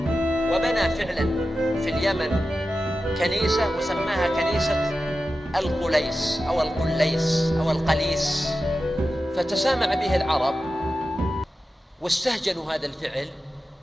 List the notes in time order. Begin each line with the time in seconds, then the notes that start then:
0.04 C3 C4 E4 E5, frame drum
0.62 frame drum
0.82 frame drum
1.01 frame drum
1.16 A2 C4 E4 A4, frame drum
1.36 B4
1.54 C4 E4 C5
1.73 D5, frame drum
1.91 C4 E4 E5, frame drum
2.10 F#4, frame drum
2.29 G2 D4 G4 E5, frame drum
2.47 D5
2.67 E5
2.86 frame drum
3.02 D4 G4 B4, frame drum
3.23 frame drum
3.39 C3 E4 G4 A4, frame drum
3.59 B4
3.76 E4 G4 C5
3.96 D5, frame drum
4.14 E4 G4 C5, frame drum
4.33 E5, frame drum
4.51 D3 D4 F#4 E5, frame drum
4.89 D4 F#4 D5
5.08 frame drum
5.27 frame drum
5.46 frame drum
5.62 A2 C4 E4 C5, frame drum
6.01 C4 E4 E5
6.20 frame drum
6.39 F#5, frame drum
6.58 frame drum
6.74 E3 G3 E4 E5, frame drum
7.12 G3 E4 B4
7.33 frame drum
7.51 frame drum
7.69 frame drum
7.86 D3 F#3 F#4 D5, frame drum
8.23 F#3 F#4 F#5
8.42 E5, frame drum
8.60 F#3 F#4 D5, frame drum
8.79 B4, frame drum
8.96 C3 G3 E4 C5, frame drum
9.52 D5, frame drum
9.70 F#5, frame drum
9.90 frame drum
10.07 G3 F#4 G5, frame drum
10.12 E4
10.62 A5, frame drum
10.82 frame drum
11.01 frame drum
11.16 G2 G3 D4 B5, frame drum